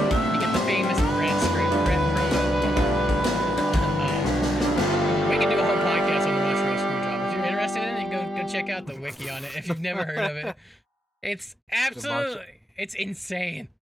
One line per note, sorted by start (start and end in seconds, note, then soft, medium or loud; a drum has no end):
0.00 0.35 G3 medium
0.00 0.35 A#3 medium
0.00 0.35 C4 medium
0.00 0.35 D4 medium
0.00 0.35 E4 medium
0.00 0.15 D5 loud
0.11 0.53 A#2 medium
0.11 0.38 C3 medium
0.11 0.38 A3 medium
0.11 0.42 E5 loud
0.11 kick loud
0.11 ride medium
0.39 0.52 C3 medium
0.39 0.53 A3 medium
0.39 0.58 E5 loud
0.39 ride medium
0.53 0.97 A2 medium
0.53 0.80 C3 medium
0.53 0.81 G3 medium
0.53 0.99 C5 loud
0.53 snare loud
0.53 ride medium
0.83 0.96 C3 medium
0.83 0.96 G3 medium
0.83 ride medium
0.97 1.24 G2 medium
0.97 1.40 G2 medium
0.97 1.24 D3 loud
0.97 4.20 B4 loud
0.97 kick loud
0.97 ride loud
1.27 1.40 G2 medium
1.27 1.41 D3 medium
1.27 snare soft
1.27 ride medium
1.41 1.85 F2 medium
1.41 1.68 G2 medium
1.41 1.68 E3 loud
1.41 snare loud
1.41 ride medium
1.71 1.84 G2 medium
1.71 1.84 D3 medium
1.71 1.84 G3 medium
1.71 1.84 A3 medium
1.71 1.85 B3 medium
1.71 1.85 D4 medium
1.71 1.85 F4 medium
1.71 ride medium
1.85 2.30 D2 medium
1.85 2.13 G2 medium
1.85 2.13 E3 medium
1.85 kick loud
1.85 ride loud
2.15 2.29 G2 medium
2.15 2.29 E3 medium
2.15 ride medium
2.30 2.76 C2 medium
2.30 2.58 G2 medium
2.30 2.58 D3 medium
2.30 snare loud
2.30 ride medium
2.62 2.75 G2 medium
2.62 2.75 D3 medium
2.62 ride medium
2.76 3.23 B1 medium
2.76 3.05 G2 medium
2.76 3.05 D3 medium
2.76 3.50 G3 medium
2.76 3.50 A3 medium
2.76 3.50 B3 medium
2.76 3.50 D4 medium
2.76 3.51 F4 medium
2.76 kick loud
2.76 ride medium
3.08 3.22 G2 medium
3.08 3.23 D3 medium
3.08 kick medium
3.08 ride medium
3.23 3.55 A1 medium
3.23 3.53 G2 medium
3.23 3.54 E3 medium
3.23 snare loud
3.23 ride loud
3.57 3.71 G2 medium
3.57 3.71 D3 medium
3.57 muted fingered electric bass stroke soft
3.57 ride medium
3.73 4.23 G1 medium
3.73 4.04 G2 medium
3.73 4.04 E3 medium
3.73 kick loud
3.73 ride loud
4.07 4.22 G2 medium
4.07 4.22 E3 medium
4.07 ride medium
4.24 4.75 B1 medium
4.24 4.56 G2 medium
4.24 4.56 D3 loud
4.24 snare medium
4.42 snare medium
4.60 4.75 G2 medium
4.60 4.76 D3 medium
4.60 snare medium
4.65 8.71 G2 medium
4.72 8.78 G3 medium
4.76 8.79 G1 medium
4.76 8.82 G3 medium
4.76 8.79 G3 loud
4.76 8.84 A3 medium
4.76 8.83 B3 loud
4.76 8.85 F4 medium
4.76 8.80 G4 loud
4.76 snare loud
4.76 crash medium
4.81 8.90 B3 medium
4.81 8.86 A4 loud
4.91 8.96 F4 medium
5.33 9.34 A4 soft
5.40 9.42 D5 soft
5.48 9.50 F5 soft
5.58 9.59 A5 soft
5.67 9.69 D6 soft
5.79 9.80 F6 soft
5.90 9.91 A6 soft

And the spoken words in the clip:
You get the famous Bret screwed Bret promo. uh, we could do a whole podcast on the Montreal Screwjob. If you're interested in it, go go check out the wiki on it. If you've never heard of it, it's absolutely it's insane.